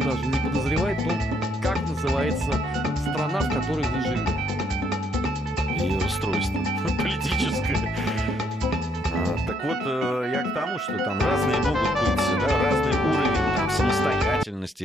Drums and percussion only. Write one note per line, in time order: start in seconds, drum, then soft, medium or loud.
0.01 cross-stick medium
0.01 low agogo medium
0.10 closed hi-hat soft
0.10 maracas medium
0.23 closed hi-hat soft
0.33 kick medium
0.33 cross-stick medium
0.33 closed hi-hat medium
0.33 low agogo medium
0.33 maracas medium
0.44 high conga medium
0.54 closed hi-hat soft
0.54 low conga medium
0.54 maracas medium
0.66 kick medium
0.66 closed hi-hat soft
0.76 kick medium
0.76 cross-stick medium
0.76 closed hi-hat soft
0.76 low agogo medium
0.76 maracas medium
0.99 closed hi-hat soft
0.99 maracas medium
1.09 cross-stick medium
1.09 closed hi-hat soft
1.09 low conga medium
1.09 low agogo medium
1.20 kick medium
1.20 closed hi-hat soft
1.20 maracas medium
1.31 high conga medium
1.41 cross-stick medium
1.41 closed hi-hat soft
1.41 low conga medium
1.41 low agogo medium
1.41 maracas medium
1.54 closed hi-hat soft
1.65 kick medium
1.65 closed hi-hat soft
1.65 maracas medium
1.75 cross-stick medium
1.75 low agogo medium
1.86 closed hi-hat soft
1.86 maracas medium
1.98 closed hi-hat soft
2.07 kick medium
2.07 cross-stick medium
2.07 closed hi-hat soft
2.07 low agogo medium
2.07 maracas medium
2.18 high conga medium
2.30 closed hi-hat soft
2.30 low conga medium
2.30 maracas medium
2.41 kick medium
2.41 closed hi-hat soft
2.52 kick medium
2.52 cross-stick medium
2.52 closed hi-hat soft
2.52 low agogo medium
2.52 maracas medium
2.74 closed hi-hat soft
2.74 maracas medium
2.84 cross-stick medium
2.84 closed hi-hat soft
2.84 low conga medium
2.84 low agogo medium
2.96 kick medium
2.96 closed hi-hat soft
2.96 maracas medium
3.07 high conga medium
3.17 closed hi-hat soft
3.17 low conga medium
3.17 low agogo medium
3.17 maracas medium
3.29 closed hi-hat soft
3.40 kick medium
3.40 closed hi-hat soft
3.40 high conga medium
3.40 maracas medium
3.50 cross-stick medium
3.50 high conga medium
3.50 low agogo medium
3.62 closed hi-hat soft
3.62 maracas medium
3.73 closed hi-hat soft
3.83 kick medium
3.83 cross-stick medium
3.83 closed hi-hat soft
3.83 low agogo medium
3.83 maracas medium
3.95 high conga soft
4.05 closed hi-hat soft
4.05 low conga medium
4.16 closed hi-hat soft
4.16 low conga medium
4.26 kick medium
4.26 cross-stick medium
4.26 closed hi-hat soft
4.26 low agogo medium
4.26 maracas medium
4.49 closed hi-hat medium
4.49 maracas medium
4.59 cross-stick medium
4.59 closed hi-hat soft
4.59 low conga medium
4.59 low agogo medium
4.70 kick medium
4.70 closed hi-hat soft
4.70 maracas medium
4.82 high conga medium
4.92 cross-stick medium
4.92 closed hi-hat soft
4.92 low conga medium
4.92 low agogo medium
4.92 maracas medium
5.03 closed hi-hat soft
5.13 kick medium
5.13 closed hi-hat soft
5.13 maracas medium
5.24 cross-stick medium
5.24 high conga medium
5.24 low agogo medium
5.35 closed hi-hat soft
5.35 maracas medium
5.47 closed hi-hat soft
5.57 kick medium
5.57 cross-stick medium
5.57 closed hi-hat soft
5.57 low agogo medium
5.57 maracas medium
5.79 closed hi-hat soft
5.79 low conga medium
5.79 maracas medium
5.90 kick medium
5.90 closed hi-hat soft
6.00 kick medium
6.00 cross-stick medium
6.00 closed hi-hat soft
6.00 low agogo medium
6.00 maracas medium
6.21 closed hi-hat soft
6.21 maracas medium
6.33 cross-stick medium
6.33 closed hi-hat soft
6.33 low conga soft
6.33 low agogo medium
6.43 kick medium
6.43 closed hi-hat soft
6.43 maracas medium
6.55 high conga medium
6.65 closed hi-hat soft
6.65 low conga medium
6.65 low agogo medium
6.65 maracas medium
6.78 closed hi-hat soft
6.88 kick medium
6.88 closed hi-hat soft
6.88 maracas medium
6.99 cross-stick medium
6.99 high conga medium
6.99 low agogo medium
7.10 closed hi-hat soft
7.10 maracas medium
7.21 closed hi-hat soft
7.31 kick medium
7.31 cross-stick medium
7.31 closed hi-hat medium
7.31 low agogo medium
7.31 maracas medium
7.41 high conga medium
7.52 closed hi-hat soft
7.52 low conga medium
7.52 maracas medium
7.64 kick medium
7.64 closed hi-hat soft
7.75 kick medium
7.75 cross-stick medium
7.75 closed hi-hat soft
7.75 low agogo medium
7.75 maracas medium
7.96 closed hi-hat soft
7.96 maracas medium
8.06 cross-stick medium
8.06 closed hi-hat soft
8.06 low conga medium
8.06 low agogo medium
8.18 kick medium
8.18 closed hi-hat medium
8.18 maracas medium
8.28 high conga medium
8.39 cross-stick medium
8.39 closed hi-hat soft
8.39 low conga medium
8.39 low agogo medium
8.39 maracas medium
8.51 closed hi-hat soft
8.61 kick medium
8.61 closed hi-hat soft
8.61 maracas medium
8.72 cross-stick medium
8.72 high conga medium
8.72 low agogo medium
8.82 closed hi-hat soft
8.82 maracas medium
8.95 closed hi-hat soft
9.04 kick medium
9.04 cross-stick medium
9.04 closed hi-hat soft
9.04 low agogo medium
9.04 maracas medium
9.14 high conga medium
9.25 closed hi-hat soft
9.25 low conga medium
9.25 maracas medium
9.38 kick medium
9.38 closed hi-hat soft
11.20 kick medium
11.20 cross-stick medium
11.20 closed hi-hat medium
11.20 low agogo medium
11.20 maracas medium
11.31 high conga medium
11.41 closed hi-hat medium
11.41 maracas medium
11.53 cross-stick medium
11.53 closed hi-hat medium
11.53 low agogo medium
11.63 kick medium
11.63 closed hi-hat medium
11.63 low conga medium
11.63 maracas medium
11.84 cross-stick medium
11.84 closed hi-hat medium
11.84 low conga medium
11.84 low agogo medium
11.84 maracas medium
11.96 closed hi-hat medium
12.05 kick medium
12.05 closed hi-hat medium
12.05 maracas medium
12.18 cross-stick medium
12.18 low agogo medium
12.28 closed hi-hat soft
12.28 high conga medium
12.28 maracas medium
12.40 closed hi-hat medium
12.48 kick loud
12.48 cross-stick medium
12.48 closed hi-hat medium
12.48 low agogo medium
12.48 maracas medium
12.71 closed hi-hat soft
12.71 high conga medium
12.71 low conga medium
12.71 maracas medium
12.83 closed hi-hat medium
12.92 kick medium
12.92 cross-stick medium
12.92 closed hi-hat soft
12.92 low agogo medium
12.92 maracas medium
13.03 high conga medium
13.13 closed hi-hat soft
13.13 maracas medium
13.25 cross-stick medium
13.25 closed hi-hat soft
13.25 high conga medium
13.25 low agogo medium
13.34 kick medium
13.34 closed hi-hat soft
13.34 low conga medium
13.34 maracas medium
13.56 closed hi-hat soft
13.56 low conga medium
13.56 low agogo medium
13.56 maracas medium
13.69 closed hi-hat soft
13.77 kick medium
13.77 closed hi-hat soft
13.77 maracas loud
13.89 cross-stick medium
13.89 low agogo medium
13.99 closed hi-hat soft
13.99 high conga medium
13.99 maracas medium
14.12 closed hi-hat soft
14.20 kick loud
14.20 cross-stick medium
14.20 closed hi-hat medium
14.20 low agogo medium
14.20 maracas medium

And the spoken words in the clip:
даже не подозревает о том, как называется страна, в которой вы живете. Ее устройство политическое. А, так вот, э, я к тому, что там разные могут быть, да, разный уровень там, самостоятельности,